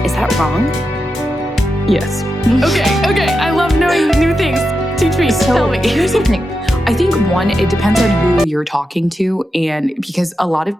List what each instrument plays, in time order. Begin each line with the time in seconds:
Already playing: fingered electric bass B1, nylon-string guitar B2 B3 D4, string section D3 F#3 B3 F#4, grand piano D5
0.10 nylon-string guitar F#4
0.28 fingered electric bass F#1, nylon-string guitar B2, grand piano B4, snare, closed hi-hat
0.53 nylon-string guitar D4
0.73 nylon-string guitar B3, closed hi-hat
0.95 nylon-string guitar F#4
1.15 nylon-string guitar D4, closed hi-hat
1.38 nylon-string guitar F#4
1.57 fingered electric bass G1, nylon-string guitar G3, string section G3 B3 G4, kick, closed hi-hat
1.80 nylon-string guitar D4
2.01 nylon-string guitar B3, closed hi-hat
2.22 nylon-string guitar G4
2.43 fingered electric bass G1, nylon-string guitar D4, closed hi-hat
2.66 nylon-string guitar G4
2.84 fingered electric bass D2, nylon-string guitar G3, grand piano G5, snare, closed hi-hat
3.08 nylon-string guitar D4
3.28 nylon-string guitar B3, grand piano F#5, closed hi-hat
3.51 nylon-string guitar G4
3.69 nylon-string guitar D4, kick, closed hi-hat
3.92 nylon-string guitar G4
4.09 fingered electric bass F#1, string section C#3 F#3 B3 F#4, grand piano E5, kick, closed hi-hat
4.15 nylon-string guitar F#3
4.36 nylon-string guitar C#4
4.53 grand piano E5, closed hi-hat
4.57 nylon-string guitar B3
4.78 nylon-string guitar F#4
4.98 fingered electric bass F#1, nylon-string guitar C#4, closed hi-hat
5.21 nylon-string guitar F#4
5.40 fingered electric bass F#1, nylon-string guitar F#3, string section A#3, grand piano C#5, snare, closed hi-hat
5.64 nylon-string guitar C#4
5.83 nylon-string guitar A#3, closed hi-hat
6.06 nylon-string guitar F#4
6.25 nylon-string guitar C#4, kick, closed hi-hat
6.50 nylon-string guitar F#4
6.68 fingered electric bass E1, string section E3 G3 B3 G4, nylon-string guitar E3, kick, closed hi-hat
6.91 nylon-string guitar B3
7.11 nylon-string guitar G3, closed hi-hat
7.34 nylon-string guitar E4
7.53 fingered electric bass E1, nylon-string guitar B3, closed hi-hat
7.77 nylon-string guitar E4
7.95 fingered electric bass B1, nylon-string guitar E3, grand piano E5, snare, closed hi-hat
8.18 nylon-string guitar B3
8.38 nylon-string guitar G3, grand piano D5, closed hi-hat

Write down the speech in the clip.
Is that wrong? Yes. okay. Okay. I love knowing new things. Teach me. So tell me. here's the thing. I think one, it depends on who you're talking to, and because a lot of